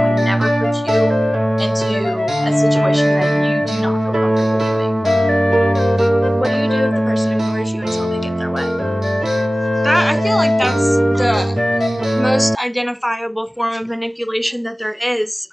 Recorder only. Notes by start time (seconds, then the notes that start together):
Already playing: E5
0.18 D5
0.40 D5
0.63 F5
0.86 E5
1.10 C5
1.33 C#5
1.93 D5
2.04 F5
2.17 E5
2.28 F5
2.51 E5
2.97 D5
3.20 D5
3.67 A4
4.13 C#5 D5
5.05 E5
5.29 D5
5.75 C5 C#5
5.99 A#4
6.21 C5
6.45 D5
6.68 C5
6.92 D5
6.96 C#5
7.86 A4
8.56 A#4 C5
8.79 C5 C#5
9.02 D5
9.25 C5
9.96 D5
10.19 E5
10.64 A#4
11.33 C5
11.57 D5
11.80 E5
12.04 C#5